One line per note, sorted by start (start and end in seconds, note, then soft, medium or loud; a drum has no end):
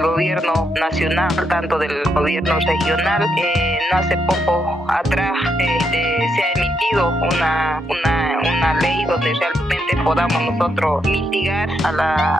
0.00 0.38 G3 medium
0.00 0.38 C#4 medium
0.00 1.65 D#4 loud
0.00 0.38 F4 medium
0.17 0.35 D#3 medium
0.38 snare soft
0.55 0.73 G2 medium
0.55 kick loud
0.55 closed hi-hat medium
0.74 muted fingered electric bass stroke soft
0.92 1.92 D#2 medium
0.92 1.92 G3 medium
0.92 1.92 C#4 medium
0.92 1.93 F4 medium
0.92 snare soft
1.30 snare loud
1.30 closed hi-hat medium
2.05 2.23 D#2 medium
2.05 3.38 F#3 medium
2.05 3.38 C#4 medium
2.05 3.39 F4 loud
2.05 kick loud
2.05 closed hi-hat medium
2.42 3.09 D#2 medium
2.46 2.64 F5 loud
2.66 2.81 A#5 medium
2.80 3.02 F5 medium
2.80 snare loud
2.80 closed hi-hat medium
3.04 3.19 F5 medium
3.17 3.35 D#3 medium
3.22 3.39 A#5 medium
3.38 snare soft
3.42 3.57 F5 medium
3.55 3.73 F#2 medium
3.55 kick loud
3.55 closed hi-hat medium
3.60 3.77 F5 loud
3.75 muted fingered electric bass stroke soft
3.80 3.94 A#5 medium
3.92 4.93 D#2 medium
3.92 4.92 F#3 medium
3.92 4.92 C#4 medium
3.92 4.93 F4 medium
3.97 4.31 F5 medium
4.30 4.69 D#5 loud
4.30 snare medium
4.30 closed hi-hat medium
5.05 5.23 A#1 loud
5.05 6.38 C4 medium
5.05 6.38 D4 medium
5.05 6.38 G#4 medium
5.05 kick loud
5.05 closed hi-hat medium
5.42 6.09 A#1 medium
5.46 5.64 F5 loud
5.63 snare soft
5.67 5.82 A#5 medium
5.80 6.01 F5 medium
5.80 snare loud
5.80 closed hi-hat medium
6.03 6.18 F5 medium
6.17 6.35 A#2 medium
6.17 6.39 A#5 medium
6.42 6.57 F5 medium
6.55 6.73 D2 medium
6.55 6.76 F5 loud
6.55 kick loud
6.55 closed hi-hat medium
6.75 6.94 A#5 medium
6.75 muted fingered electric bass stroke soft
6.92 7.92 A#1 medium
6.92 7.92 C4 medium
6.92 7.92 D4 medium
6.92 7.92 G#4 medium
6.92 snare soft
6.97 7.31 F5 medium
7.31 7.69 A#4 loud
7.31 snare loud
7.31 closed hi-hat medium
8.05 8.23 A#1 loud
8.05 9.38 C4 medium
8.05 9.38 D4 medium
8.05 9.38 G#4 loud
8.05 kick loud
8.05 closed hi-hat medium
8.42 9.09 A#1 medium
8.42 8.80 A#5 loud
8.63 kick medium
8.81 9.04 G#5 medium
8.81 snare loud
8.81 closed hi-hat medium
9.04 9.19 F5 loud
9.17 9.35 A#2 medium
9.22 9.39 C#5 medium
9.42 9.60 A#4 medium
9.55 9.73 D2 medium
9.55 kick loud
9.55 closed hi-hat medium
9.60 9.76 G#4 medium
9.74 muted fingered electric bass stroke soft
9.79 9.94 F4 medium
9.92 10.26 A#1 medium
9.92 10.92 C4 medium
9.92 10.92 D4 medium
9.92 10.92 G#4 medium
9.92 kick medium
9.97 10.14 C#4 medium
10.17 10.31 A#3 medium
10.29 10.47 A#2 medium
10.29 10.67 A#3 medium
10.29 snare loud
10.29 closed hi-hat medium
10.49 10.65 G#2 medium
10.67 10.85 G2 medium
10.87 11.03 F2 medium
11.04 11.22 F1 medium
11.04 12.37 A3 medium
11.04 12.37 D#4 medium
11.04 12.37 G4 loud
11.04 kick loud
11.04 closed hi-hat medium
11.42 12.08 F1 medium
11.79 snare loud
11.79 closed hi-hat medium
12.16 12.34 F2 medium
12.16 12.37 G#5 medium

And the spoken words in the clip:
gobierno nacional, tanto del gobierno regional. Eh, no hace poco atrás este, se ha emitido una, una, una ley donde realmente podamos nosotros mitigar a la,